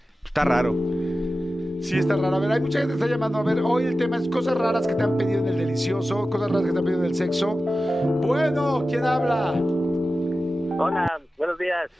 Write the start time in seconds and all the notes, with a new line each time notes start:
0.41 F3 C4 E4
0.46 G4 A4
1.93 D3 C4 E4
1.98 F4 A4
3.46 F3 C4 E4
3.50 G4 A4
4.46 G4 C5
4.62 A4 D5
4.84 A4 E5
4.98 A#2 C4 D4
5.02 F4 A4
6.50 F3 C4 E4
6.54 G4 A4
7.28 A4 D5
7.67 A4 E5
7.88 C5 F5
8.02 D3 C4 E4
8.06 F4 A4
8.80 A4 D5
9.02 D5 G5
9.19 C5 F5
9.40 A4 D5
9.54 F3 C4 E4
9.58 G4 A4
10.71 G5
10.92 A5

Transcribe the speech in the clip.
Está raro. Sí, está raro. A ver, hay mucha gente que está llamando. A ver, hoy el tema es cosas raras que te han pedido en el delicioso, cosas raras que te han pedido en el sexo. Bueno, ¿quién habla? Hola, buenos días.